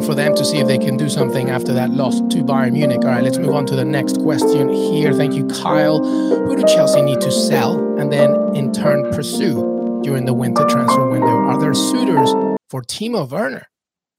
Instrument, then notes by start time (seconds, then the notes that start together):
felt piano
Already playing: A#2 G3 A3 D4 C5 D5
0.16 G4
0.26 D5
0.37 D4
0.57 A3 C5
0.78 G3
0.99 A3
1.20 A#2 A#4
1.43 F3
1.65 A#3
1.87 C4
2.07 A#3
2.29 C4
2.50 A#3
2.72 F3
2.82 D5
2.95 A#3
3.16 C3 C5
3.39 G3
3.48 A#4
3.60 C4
3.81 D#4
4.03 C4
4.24 D#4
4.41 C4 A4
4.64 G3
4.85 C4
5.04 C3 G4
5.26 G3
5.49 C4
5.69 D#4 C5
5.92 C4
6.11 D#4
6.31 C4 A#4
6.54 G3
6.63 D#5
6.74 C4
6.93 A#2 D5
7.14 G3
7.22 C5
7.34 A3
7.53 D4 A#4
7.75 G4
7.98 D4
8.19 A3 D5
8.43 G3
8.64 A3
8.85 A#2 D5
9.10 F3
9.32 A#3
9.56 F4 C5
9.77 A#3
10.01 F4
10.23 A#3
10.45 F3
10.56 D5 D6
10.67 A#3
10.88 C3 C5 C6
11.11 D#3
11.22 A#4 A#5
11.33 G3
11.54 C4
11.76 D#4
11.96 C4
12.17 G3 A4 A5
12.39 D#3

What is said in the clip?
for them to see if they can do something after that loss to Bayern Munich. All right, let's move on to the next question here. Thank you, Kyle. Who do Chelsea need to sell and then in turn pursue during the winter transfer window. Are there suitors for Timo Werner?